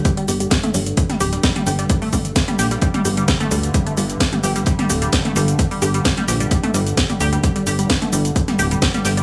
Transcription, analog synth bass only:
\new Staff \with { instrumentName = "Analog synth bass" } { \clef bass \time 4/4 \key c \dorian \tempo 4 = 130 r8 g,,8 r8 g,,8 r8 d,,8 r8 g,,8 | r8 g,,8 r8 bes,,8 r8 g,,8 r8 d,8 | r8 g,,8 r8 g,,8 r8 d,,8 r8 g,,8 | r8 g,,8 r8 bes,,8 r8 g,,8 r8 d,8 |
r8 g,,8 r8 g,,8 r8 d,,8 r8 g,,8 | }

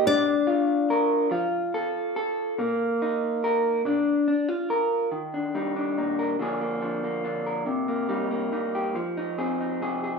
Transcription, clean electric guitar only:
\new Staff \with { instrumentName = "Clean electric guitar" } { \time 6/8 \key bes \mixolydian \tempo 4. = 47 << { d'8 f'8 bes'8 f'8 a'8 a'8 | bes8 ees'8 bes'8 d'8 d'16 f'16 bes'8 | r16 d'16 ees'16 d'16 ees'16 bes'16 <f bes d' aes'>16 bes16 d'16 bes16 d'16 bes'16 | r16 bes16 ees'16 bes16 ees'16 g'16 r16 ees'16 aes'16 ees'16 aes'16 aes'16 | } \\ { bes,4 r8 f4 r8 | bes,4 r8 bes,4 r8 | ees8 g8 bes,8 d8 f8 d8 | c8 g8 g,8 f8 c'8 c8 | } >> }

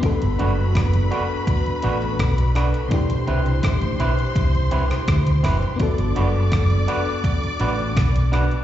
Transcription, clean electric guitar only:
\new Staff \with { instrumentName = "Clean electric guitar" } { \time 4/4 \key g \major \tempo 4 = 83 r8 <d' fis' b'>8 r8 <d' fis' b'>8 r8 <d' fis' b'>8 r8 <d' fis' b'>8 | r8 <c' e' b'>8 r8 <c' e' b'>8 r8 <c' e' b'>8 r8 <c' e' b'>8 | r8 <d' fis' b'>8 r8 <d' fis' b'>8 r8 <d' fis' b'>8 r8 <d' fis' b'>8 | }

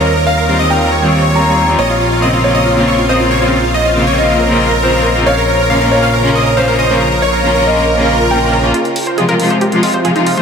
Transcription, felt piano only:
\new Staff \with { instrumentName = "Felt piano" } { \time 4/4 \key bes \dorian \tempo 4 = 138 des''8 f''4 g''4. bes''4 | des''4. des''4. c''4~ | c''8 ees''4 ees''4. c''4 | des''4. des''4. c''4~ |
c''8 des''4 ees''4. g''4 | r1 | }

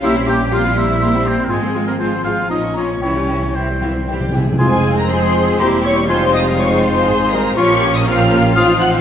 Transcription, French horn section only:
\new Staff \with { instrumentName = "French horn section" } { \time 3/4 \key f \minor \tempo 4 = 121 << { des'4 c'2~ | c'2 f'4 | e'2~ e'8 r8 | c'4 c'4 c'4 |
c'2. | des'4 des'4 ees'4 | } \\ { g2. | f2. | g2~ g8 r8 | aes4 aes4 bes4 |
aes2. | f4 f4 f4 | } >> }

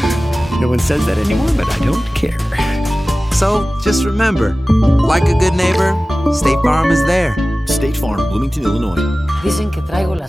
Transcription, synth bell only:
\new Staff \with { instrumentName = "Synth bell" } { \time 4/4 \key d \minor \tempo 4 = 94 a''16 r16 bes''16 c'''16 r8 d'''16 r8. cis'''16 r16 cis'''8. r16 | a''16 r16 bes''16 c'''16 r8 d'''16 r16 e'''8. r8 d'''16 r16 c'''16 | a''16 r16 bes''16 c'''16 r8 d'''16 r8. cis'''16 r16 cis'''8. r16 | r8. d'''16 r8 e'''16 r16 f'''16 r16 d'''16 r4 r16 | }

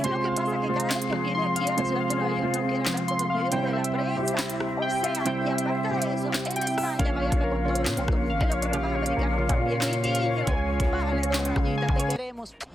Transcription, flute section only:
\new Staff \with { instrumentName = "Flute section" } { \time 4/4 \key f \minor \tempo 4 = 138 << { <c' f' f''>1~ | <c' f' f''>1 | <c' e' e''>1~ | <c' e' e''>1 |
<des' f' f''>1~ | <des' f' f''>1~ | <des' f' f''>1 | } \\ { aes'1~ | aes'1 | g'1~ | g'1 |
bes'1~ | bes'1 | aes'1 | } >> }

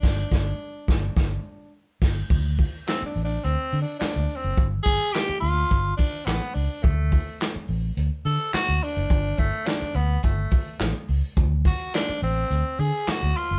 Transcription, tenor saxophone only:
\new Staff \with { instrumentName = "Tenor saxophone" } { \time 4/4 \key d \mixolydian \tempo 4 = 106 d'2. r4 | r4 \tuplet 3/2 { c'8 d'8 d'8 c'4 d'8 d'4 c'8 } | r8 gis'8 g'8 f'4 d'8 b8 d'8 | a4 r4. a'8 fis'8 d'8~ |
d'8 a8 d'8 b8 a4 r4 | r8 fis'8 d'8 c'4 gis'8 fis'8 f'8 | }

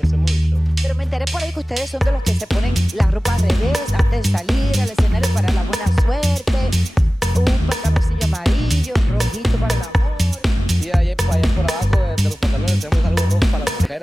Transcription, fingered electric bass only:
\new Staff \with { instrumentName = "Fingered electric bass" } { \clef bass \time 4/4 \key ees \major \tempo 4 = 121 ees,1 | r8 f,16 r8 f,,16 f,16 r16 ees,16 r16 f,,16 f,16 r16 ees,16 r16 g,,16~ | g,,8 g,16 r8 g,,16 g,16 r8 f,8 g,16 r8. f,16 | r8 f,16 r8 f,,16 f,16 r16 ees,16 r16 f,,16 f,16 r16 ees,16 r16 ees,16~ |
ees,8 ees,16 r8 bes,,16 ees,16 r8 bes,,16 r8 bes,,8. r16 | r8 f,16 r8 f,,16 f,16 r16 ees,16 r16 f,,16 f,16 r16 ees,16 r16 g,,16~ | g,,8 g,16 r8 g,,16 g,16 r8 f,8 g,16 r8. f,16 | }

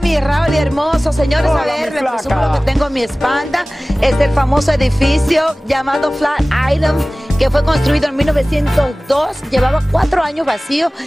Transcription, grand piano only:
\new Staff \with { instrumentName = "Grand piano" } { \time 4/4 \key g \minor \tempo 4 = 66 r8 <d' g' bes'>16 r8. <d' g' bes'>16 r8. <d' g' bes'>16 <g' bes'>16 r8 <d' g' bes'>16 r16 | r8 <d' g' bes'>16 r8. <d' g' bes'>16 r8. <d' g' bes'>16 <g' bes'>16 r8 <d' g' bes'>16 r16 | r8 <c' f' a'>16 r8. <c' f' a'>16 r8. <c' f' a'>16 <f' a'>16 r8 <c' f' a'>16 r16 | }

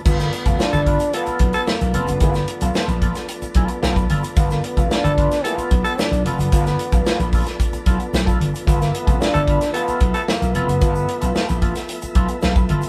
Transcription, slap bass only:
\new Staff \with { instrumentName = "Slap bass" } { \clef bass \time 4/4 \key g \mixolydian \tempo 4 = 112 g,,8 r16 f,,16 r16 g,,8 r8. b,,16 r8 b,,16 f,,16 fis,,16 | g,,8 r16 b,,16 r16 bes,,8 r8. b,,16 r16 b,,8 g,,16 r16 | g,,8 r16 f,,16 r16 g,,8 r8. b,,16 r8 b,,16 f,,16 fis,,16 | g,,8 r16 b,,16 r16 bes,,8 r8. b,,16 r16 b,,8 g,,16 r16 |
g,,8 r16 f,,16 r16 g,,8 r8. b,,16 r8 b,,16 f,,16 fis,,16 | g,,8 r16 b,,16 r16 bes,,8 r8. b,,16 r16 b,,8 g,,16 r16 | }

